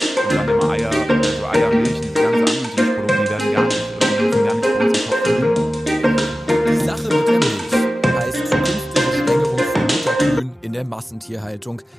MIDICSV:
0, 0, Header, 1, 5, 480
1, 0, Start_track
1, 0, Tempo, 618557
1, 476, Time_signature, 4, 2, 24, 8
1, 8070, End_track
2, 0, Start_track
2, 0, Title_t, "Steel pan"
2, 0, Program_c, 0, 114
2, 131, Note_on_c, 0, 72, 81
2, 209, Note_off_c, 0, 72, 0
2, 370, Note_on_c, 0, 70, 75
2, 449, Note_off_c, 0, 70, 0
2, 851, Note_on_c, 0, 72, 77
2, 929, Note_off_c, 0, 72, 0
2, 1196, Note_on_c, 0, 70, 84
2, 1296, Note_off_c, 0, 70, 0
2, 1676, Note_on_c, 0, 70, 80
2, 1775, Note_off_c, 0, 70, 0
2, 2156, Note_on_c, 0, 72, 73
2, 2256, Note_off_c, 0, 72, 0
2, 2396, Note_on_c, 0, 72, 98
2, 2496, Note_off_c, 0, 72, 0
2, 2770, Note_on_c, 0, 72, 79
2, 2849, Note_off_c, 0, 72, 0
2, 3114, Note_on_c, 0, 72, 84
2, 3215, Note_off_c, 0, 72, 0
2, 3355, Note_on_c, 0, 70, 80
2, 3455, Note_off_c, 0, 70, 0
2, 3595, Note_on_c, 0, 72, 76
2, 3695, Note_off_c, 0, 72, 0
2, 3971, Note_on_c, 0, 72, 82
2, 4049, Note_off_c, 0, 72, 0
2, 4209, Note_on_c, 0, 70, 69
2, 4288, Note_off_c, 0, 70, 0
2, 4689, Note_on_c, 0, 72, 84
2, 4768, Note_off_c, 0, 72, 0
2, 5035, Note_on_c, 0, 70, 76
2, 5135, Note_off_c, 0, 70, 0
2, 5516, Note_on_c, 0, 70, 78
2, 5616, Note_off_c, 0, 70, 0
2, 5996, Note_on_c, 0, 72, 71
2, 6096, Note_off_c, 0, 72, 0
2, 6236, Note_on_c, 0, 72, 98
2, 6335, Note_off_c, 0, 72, 0
2, 6610, Note_on_c, 0, 72, 83
2, 6688, Note_off_c, 0, 72, 0
2, 6955, Note_on_c, 0, 72, 90
2, 7055, Note_off_c, 0, 72, 0
2, 7196, Note_on_c, 0, 70, 88
2, 7296, Note_off_c, 0, 70, 0
2, 7435, Note_on_c, 0, 72, 78
2, 7535, Note_off_c, 0, 72, 0
2, 7810, Note_on_c, 0, 72, 77
2, 7889, Note_off_c, 0, 72, 0
2, 8070, End_track
3, 0, Start_track
3, 0, Title_t, "Synth stab"
3, 0, Program_c, 1, 62
3, 230, Note_on_c, 1, 60, 79
3, 236, Note_on_c, 1, 62, 70
3, 243, Note_on_c, 1, 65, 82
3, 340, Note_off_c, 1, 60, 0
3, 344, Note_off_c, 1, 62, 0
3, 347, Note_off_c, 1, 65, 0
3, 709, Note_on_c, 1, 63, 78
3, 723, Note_on_c, 1, 67, 88
3, 766, Note_off_c, 1, 63, 0
3, 773, Note_off_c, 1, 67, 0
3, 844, Note_on_c, 1, 58, 73
3, 850, Note_on_c, 1, 63, 66
3, 858, Note_on_c, 1, 70, 77
3, 932, Note_off_c, 1, 58, 0
3, 935, Note_off_c, 1, 63, 0
3, 938, Note_off_c, 1, 70, 0
3, 1189, Note_on_c, 1, 63, 78
3, 1203, Note_on_c, 1, 67, 86
3, 1246, Note_off_c, 1, 63, 0
3, 1253, Note_off_c, 1, 67, 0
3, 1324, Note_on_c, 1, 58, 70
3, 1331, Note_on_c, 1, 63, 67
3, 1338, Note_on_c, 1, 67, 80
3, 1412, Note_off_c, 1, 58, 0
3, 1415, Note_off_c, 1, 63, 0
3, 1419, Note_off_c, 1, 67, 0
3, 1671, Note_on_c, 1, 63, 73
3, 1685, Note_on_c, 1, 67, 84
3, 1727, Note_off_c, 1, 63, 0
3, 1734, Note_off_c, 1, 67, 0
3, 1804, Note_on_c, 1, 58, 73
3, 1811, Note_on_c, 1, 63, 63
3, 1818, Note_on_c, 1, 70, 75
3, 1891, Note_off_c, 1, 58, 0
3, 1895, Note_off_c, 1, 63, 0
3, 1898, Note_off_c, 1, 70, 0
3, 2149, Note_on_c, 1, 58, 74
3, 2156, Note_on_c, 1, 63, 69
3, 2163, Note_on_c, 1, 65, 84
3, 2260, Note_off_c, 1, 58, 0
3, 2264, Note_off_c, 1, 63, 0
3, 2267, Note_off_c, 1, 65, 0
3, 2629, Note_on_c, 1, 60, 79
3, 2643, Note_on_c, 1, 68, 87
3, 2686, Note_off_c, 1, 60, 0
3, 2693, Note_off_c, 1, 68, 0
3, 2763, Note_on_c, 1, 58, 70
3, 2770, Note_on_c, 1, 60, 66
3, 2777, Note_on_c, 1, 68, 76
3, 2851, Note_off_c, 1, 58, 0
3, 2855, Note_off_c, 1, 60, 0
3, 2858, Note_off_c, 1, 68, 0
3, 3108, Note_on_c, 1, 60, 80
3, 3122, Note_on_c, 1, 67, 84
3, 3166, Note_off_c, 1, 60, 0
3, 3173, Note_off_c, 1, 67, 0
3, 3242, Note_on_c, 1, 58, 70
3, 3249, Note_on_c, 1, 60, 63
3, 3256, Note_on_c, 1, 68, 81
3, 3331, Note_off_c, 1, 58, 0
3, 3334, Note_off_c, 1, 60, 0
3, 3338, Note_off_c, 1, 68, 0
3, 3588, Note_on_c, 1, 60, 76
3, 3602, Note_on_c, 1, 68, 78
3, 3645, Note_off_c, 1, 60, 0
3, 3653, Note_off_c, 1, 68, 0
3, 3723, Note_on_c, 1, 58, 67
3, 3729, Note_on_c, 1, 60, 61
3, 3736, Note_on_c, 1, 68, 77
3, 3811, Note_off_c, 1, 58, 0
3, 3814, Note_off_c, 1, 60, 0
3, 3818, Note_off_c, 1, 68, 0
3, 4068, Note_on_c, 1, 58, 76
3, 4075, Note_on_c, 1, 60, 70
3, 4082, Note_on_c, 1, 68, 86
3, 4180, Note_off_c, 1, 58, 0
3, 4183, Note_off_c, 1, 60, 0
3, 4186, Note_off_c, 1, 68, 0
3, 4549, Note_on_c, 1, 63, 83
3, 4562, Note_on_c, 1, 67, 84
3, 4606, Note_off_c, 1, 63, 0
3, 4613, Note_off_c, 1, 67, 0
3, 4683, Note_on_c, 1, 58, 71
3, 4690, Note_on_c, 1, 63, 64
3, 4697, Note_on_c, 1, 70, 74
3, 4771, Note_off_c, 1, 58, 0
3, 4774, Note_off_c, 1, 63, 0
3, 4778, Note_off_c, 1, 70, 0
3, 5028, Note_on_c, 1, 63, 81
3, 5042, Note_on_c, 1, 65, 82
3, 5086, Note_off_c, 1, 63, 0
3, 5092, Note_off_c, 1, 65, 0
3, 5163, Note_on_c, 1, 58, 71
3, 5170, Note_on_c, 1, 63, 66
3, 5177, Note_on_c, 1, 65, 80
3, 5251, Note_off_c, 1, 58, 0
3, 5255, Note_off_c, 1, 63, 0
3, 5258, Note_off_c, 1, 65, 0
3, 5509, Note_on_c, 1, 63, 71
3, 5523, Note_on_c, 1, 70, 81
3, 5566, Note_off_c, 1, 63, 0
3, 5573, Note_off_c, 1, 70, 0
3, 5643, Note_on_c, 1, 58, 68
3, 5650, Note_on_c, 1, 63, 61
3, 5657, Note_on_c, 1, 70, 78
3, 5731, Note_off_c, 1, 58, 0
3, 5735, Note_off_c, 1, 63, 0
3, 5738, Note_off_c, 1, 70, 0
3, 5989, Note_on_c, 1, 58, 75
3, 5996, Note_on_c, 1, 63, 67
3, 6003, Note_on_c, 1, 67, 84
3, 6100, Note_off_c, 1, 58, 0
3, 6103, Note_off_c, 1, 63, 0
3, 6107, Note_off_c, 1, 67, 0
3, 6470, Note_on_c, 1, 62, 76
3, 6483, Note_on_c, 1, 63, 89
3, 6526, Note_off_c, 1, 62, 0
3, 6533, Note_off_c, 1, 63, 0
3, 6604, Note_on_c, 1, 60, 71
3, 6611, Note_on_c, 1, 62, 62
3, 6618, Note_on_c, 1, 63, 82
3, 6692, Note_off_c, 1, 60, 0
3, 6695, Note_off_c, 1, 62, 0
3, 6698, Note_off_c, 1, 63, 0
3, 6950, Note_on_c, 1, 62, 78
3, 6963, Note_on_c, 1, 65, 88
3, 7007, Note_off_c, 1, 62, 0
3, 7013, Note_off_c, 1, 65, 0
3, 7083, Note_on_c, 1, 60, 68
3, 7091, Note_on_c, 1, 62, 67
3, 7097, Note_on_c, 1, 65, 78
3, 7171, Note_off_c, 1, 60, 0
3, 7175, Note_off_c, 1, 62, 0
3, 7178, Note_off_c, 1, 65, 0
3, 7430, Note_on_c, 1, 62, 78
3, 7443, Note_on_c, 1, 65, 82
3, 7487, Note_off_c, 1, 62, 0
3, 7493, Note_off_c, 1, 65, 0
3, 7564, Note_on_c, 1, 60, 71
3, 7571, Note_on_c, 1, 62, 65
3, 7577, Note_on_c, 1, 63, 74
3, 7651, Note_off_c, 1, 60, 0
3, 7655, Note_off_c, 1, 62, 0
3, 7658, Note_off_c, 1, 63, 0
3, 7909, Note_on_c, 1, 60, 77
3, 7916, Note_on_c, 1, 62, 66
3, 7923, Note_on_c, 1, 63, 81
3, 8020, Note_off_c, 1, 60, 0
3, 8024, Note_off_c, 1, 62, 0
3, 8027, Note_off_c, 1, 63, 0
3, 8070, End_track
4, 0, Start_track
4, 0, Title_t, "FM bass"
4, 0, Program_c, 2, 39
4, 236, Note_on_c, 2, 38, 93
4, 443, Note_off_c, 2, 38, 0
4, 476, Note_on_c, 2, 39, 114
4, 799, Note_off_c, 2, 39, 0
4, 850, Note_on_c, 2, 38, 92
4, 1149, Note_off_c, 2, 38, 0
4, 1196, Note_on_c, 2, 39, 90
4, 1403, Note_off_c, 2, 39, 0
4, 1436, Note_on_c, 2, 39, 107
4, 1643, Note_off_c, 2, 39, 0
4, 2395, Note_on_c, 2, 32, 109
4, 2719, Note_off_c, 2, 32, 0
4, 2770, Note_on_c, 2, 34, 99
4, 3068, Note_off_c, 2, 34, 0
4, 3115, Note_on_c, 2, 32, 99
4, 3323, Note_off_c, 2, 32, 0
4, 3355, Note_on_c, 2, 32, 106
4, 3563, Note_off_c, 2, 32, 0
4, 4076, Note_on_c, 2, 34, 85
4, 4284, Note_off_c, 2, 34, 0
4, 4316, Note_on_c, 2, 39, 107
4, 4639, Note_off_c, 2, 39, 0
4, 4690, Note_on_c, 2, 38, 96
4, 4989, Note_off_c, 2, 38, 0
4, 5036, Note_on_c, 2, 39, 89
4, 5243, Note_off_c, 2, 39, 0
4, 5276, Note_on_c, 2, 39, 117
4, 5483, Note_off_c, 2, 39, 0
4, 6237, Note_on_c, 2, 36, 112
4, 6560, Note_off_c, 2, 36, 0
4, 6612, Note_on_c, 2, 38, 92
4, 6910, Note_off_c, 2, 38, 0
4, 6956, Note_on_c, 2, 36, 96
4, 7164, Note_off_c, 2, 36, 0
4, 7196, Note_on_c, 2, 36, 110
4, 7403, Note_off_c, 2, 36, 0
4, 7917, Note_on_c, 2, 38, 94
4, 8070, Note_off_c, 2, 38, 0
4, 8070, End_track
5, 0, Start_track
5, 0, Title_t, "Drums"
5, 131, Note_on_c, 9, 42, 58
5, 131, Note_on_c, 9, 76, 72
5, 209, Note_off_c, 9, 42, 0
5, 209, Note_off_c, 9, 76, 0
5, 234, Note_on_c, 9, 42, 82
5, 236, Note_on_c, 9, 69, 65
5, 312, Note_off_c, 9, 42, 0
5, 314, Note_off_c, 9, 69, 0
5, 476, Note_on_c, 9, 42, 74
5, 554, Note_off_c, 9, 42, 0
5, 611, Note_on_c, 9, 42, 51
5, 689, Note_off_c, 9, 42, 0
5, 717, Note_on_c, 9, 42, 76
5, 718, Note_on_c, 9, 69, 67
5, 794, Note_off_c, 9, 42, 0
5, 795, Note_off_c, 9, 69, 0
5, 852, Note_on_c, 9, 76, 68
5, 930, Note_off_c, 9, 76, 0
5, 955, Note_on_c, 9, 42, 82
5, 956, Note_on_c, 9, 38, 73
5, 1032, Note_off_c, 9, 42, 0
5, 1033, Note_off_c, 9, 38, 0
5, 1197, Note_on_c, 9, 42, 76
5, 1201, Note_on_c, 9, 69, 77
5, 1201, Note_on_c, 9, 76, 79
5, 1275, Note_off_c, 9, 42, 0
5, 1279, Note_off_c, 9, 69, 0
5, 1279, Note_off_c, 9, 76, 0
5, 1437, Note_on_c, 9, 42, 75
5, 1515, Note_off_c, 9, 42, 0
5, 1572, Note_on_c, 9, 42, 53
5, 1649, Note_off_c, 9, 42, 0
5, 1677, Note_on_c, 9, 42, 80
5, 1681, Note_on_c, 9, 69, 74
5, 1754, Note_off_c, 9, 42, 0
5, 1758, Note_off_c, 9, 69, 0
5, 1810, Note_on_c, 9, 76, 79
5, 1888, Note_off_c, 9, 76, 0
5, 1915, Note_on_c, 9, 42, 83
5, 1916, Note_on_c, 9, 38, 117
5, 1993, Note_off_c, 9, 38, 0
5, 1993, Note_off_c, 9, 42, 0
5, 2051, Note_on_c, 9, 42, 59
5, 2052, Note_on_c, 9, 76, 71
5, 2129, Note_off_c, 9, 42, 0
5, 2130, Note_off_c, 9, 76, 0
5, 2155, Note_on_c, 9, 42, 84
5, 2156, Note_on_c, 9, 69, 71
5, 2232, Note_off_c, 9, 42, 0
5, 2234, Note_off_c, 9, 69, 0
5, 2396, Note_on_c, 9, 42, 74
5, 2473, Note_off_c, 9, 42, 0
5, 2531, Note_on_c, 9, 42, 52
5, 2608, Note_off_c, 9, 42, 0
5, 2636, Note_on_c, 9, 42, 77
5, 2638, Note_on_c, 9, 69, 68
5, 2714, Note_off_c, 9, 42, 0
5, 2715, Note_off_c, 9, 69, 0
5, 2772, Note_on_c, 9, 76, 69
5, 2849, Note_off_c, 9, 76, 0
5, 2875, Note_on_c, 9, 42, 84
5, 2876, Note_on_c, 9, 38, 68
5, 2952, Note_off_c, 9, 42, 0
5, 2953, Note_off_c, 9, 38, 0
5, 3114, Note_on_c, 9, 38, 127
5, 3117, Note_on_c, 9, 42, 79
5, 3120, Note_on_c, 9, 69, 76
5, 3120, Note_on_c, 9, 76, 80
5, 3192, Note_off_c, 9, 38, 0
5, 3194, Note_off_c, 9, 42, 0
5, 3198, Note_off_c, 9, 69, 0
5, 3198, Note_off_c, 9, 76, 0
5, 3356, Note_on_c, 9, 42, 78
5, 3434, Note_off_c, 9, 42, 0
5, 3491, Note_on_c, 9, 42, 55
5, 3568, Note_off_c, 9, 42, 0
5, 3596, Note_on_c, 9, 42, 78
5, 3599, Note_on_c, 9, 69, 72
5, 3673, Note_off_c, 9, 42, 0
5, 3677, Note_off_c, 9, 69, 0
5, 3730, Note_on_c, 9, 76, 77
5, 3808, Note_off_c, 9, 76, 0
5, 3835, Note_on_c, 9, 38, 117
5, 3835, Note_on_c, 9, 42, 81
5, 3912, Note_off_c, 9, 42, 0
5, 3913, Note_off_c, 9, 38, 0
5, 3970, Note_on_c, 9, 42, 59
5, 3971, Note_on_c, 9, 76, 71
5, 4048, Note_off_c, 9, 42, 0
5, 4049, Note_off_c, 9, 76, 0
5, 4074, Note_on_c, 9, 42, 80
5, 4077, Note_on_c, 9, 69, 70
5, 4152, Note_off_c, 9, 42, 0
5, 4154, Note_off_c, 9, 69, 0
5, 4315, Note_on_c, 9, 42, 73
5, 4393, Note_off_c, 9, 42, 0
5, 4450, Note_on_c, 9, 42, 48
5, 4528, Note_off_c, 9, 42, 0
5, 4556, Note_on_c, 9, 42, 76
5, 4558, Note_on_c, 9, 69, 68
5, 4633, Note_off_c, 9, 42, 0
5, 4636, Note_off_c, 9, 69, 0
5, 4692, Note_on_c, 9, 76, 70
5, 4769, Note_off_c, 9, 76, 0
5, 4794, Note_on_c, 9, 42, 83
5, 4795, Note_on_c, 9, 37, 74
5, 4795, Note_on_c, 9, 38, 72
5, 4872, Note_off_c, 9, 42, 0
5, 4873, Note_off_c, 9, 37, 0
5, 4873, Note_off_c, 9, 38, 0
5, 5036, Note_on_c, 9, 42, 75
5, 5041, Note_on_c, 9, 69, 80
5, 5041, Note_on_c, 9, 76, 78
5, 5114, Note_off_c, 9, 42, 0
5, 5119, Note_off_c, 9, 69, 0
5, 5119, Note_off_c, 9, 76, 0
5, 5277, Note_on_c, 9, 42, 76
5, 5354, Note_off_c, 9, 42, 0
5, 5411, Note_on_c, 9, 42, 57
5, 5488, Note_off_c, 9, 42, 0
5, 5516, Note_on_c, 9, 42, 75
5, 5521, Note_on_c, 9, 69, 72
5, 5594, Note_off_c, 9, 42, 0
5, 5599, Note_off_c, 9, 69, 0
5, 5651, Note_on_c, 9, 76, 80
5, 5728, Note_off_c, 9, 76, 0
5, 5756, Note_on_c, 9, 37, 102
5, 5756, Note_on_c, 9, 38, 121
5, 5756, Note_on_c, 9, 42, 78
5, 5833, Note_off_c, 9, 37, 0
5, 5833, Note_off_c, 9, 38, 0
5, 5833, Note_off_c, 9, 42, 0
5, 5891, Note_on_c, 9, 42, 58
5, 5893, Note_on_c, 9, 76, 69
5, 5968, Note_off_c, 9, 42, 0
5, 5970, Note_off_c, 9, 76, 0
5, 5995, Note_on_c, 9, 42, 80
5, 5997, Note_on_c, 9, 69, 72
5, 6072, Note_off_c, 9, 42, 0
5, 6075, Note_off_c, 9, 69, 0
5, 6236, Note_on_c, 9, 36, 113
5, 6237, Note_on_c, 9, 42, 77
5, 6314, Note_off_c, 9, 36, 0
5, 6314, Note_off_c, 9, 42, 0
5, 6371, Note_on_c, 9, 42, 50
5, 6448, Note_off_c, 9, 42, 0
5, 6476, Note_on_c, 9, 42, 74
5, 6479, Note_on_c, 9, 69, 69
5, 6554, Note_off_c, 9, 42, 0
5, 6557, Note_off_c, 9, 69, 0
5, 6612, Note_on_c, 9, 36, 96
5, 6613, Note_on_c, 9, 76, 69
5, 6689, Note_off_c, 9, 36, 0
5, 6691, Note_off_c, 9, 76, 0
5, 6715, Note_on_c, 9, 42, 83
5, 6716, Note_on_c, 9, 38, 72
5, 6793, Note_off_c, 9, 42, 0
5, 6794, Note_off_c, 9, 38, 0
5, 6954, Note_on_c, 9, 38, 121
5, 6957, Note_on_c, 9, 42, 76
5, 6962, Note_on_c, 9, 69, 77
5, 6962, Note_on_c, 9, 76, 74
5, 7032, Note_off_c, 9, 38, 0
5, 7034, Note_off_c, 9, 42, 0
5, 7040, Note_off_c, 9, 69, 0
5, 7040, Note_off_c, 9, 76, 0
5, 7197, Note_on_c, 9, 42, 72
5, 7274, Note_off_c, 9, 42, 0
5, 7331, Note_on_c, 9, 42, 55
5, 7409, Note_off_c, 9, 42, 0
5, 7437, Note_on_c, 9, 42, 81
5, 7442, Note_on_c, 9, 69, 69
5, 7514, Note_off_c, 9, 42, 0
5, 7519, Note_off_c, 9, 69, 0
5, 7569, Note_on_c, 9, 36, 92
5, 7571, Note_on_c, 9, 76, 77
5, 7647, Note_off_c, 9, 36, 0
5, 7649, Note_off_c, 9, 76, 0
5, 7676, Note_on_c, 9, 42, 78
5, 7677, Note_on_c, 9, 38, 118
5, 7754, Note_off_c, 9, 38, 0
5, 7754, Note_off_c, 9, 42, 0
5, 7812, Note_on_c, 9, 42, 57
5, 7813, Note_on_c, 9, 76, 74
5, 7889, Note_off_c, 9, 42, 0
5, 7891, Note_off_c, 9, 76, 0
5, 7915, Note_on_c, 9, 42, 83
5, 7917, Note_on_c, 9, 69, 68
5, 7992, Note_off_c, 9, 42, 0
5, 7995, Note_off_c, 9, 69, 0
5, 8070, End_track
0, 0, End_of_file